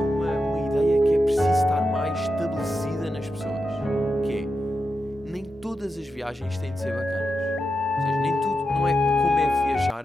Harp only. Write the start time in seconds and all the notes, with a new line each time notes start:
Already playing: C#2 G#3 E4 E5 G#5 A5 C#6
0.27 C#4 C#5 G#5
0.31 E5
0.65 G#4
1.02 E4
1.37 F#2 A4 C#5 F#5
1.76 A3 E5
1.95 D#5
2.15 C#4 F#4 E5
2.56 G#1 A4 C5 D#5
2.99 A3
3.41 C4 F#4 E5
3.64 D#5
3.80 C#2 G#3 C#4
3.85 E4 G#4 C#5
6.41 F#2
6.79 A3
7.19 C#4 A4
7.60 C#4 A4
7.96 C#3
8.32 C#4 A4
8.69 C#2
9.05 B3
9.41 F4 C#5
9.75 F#2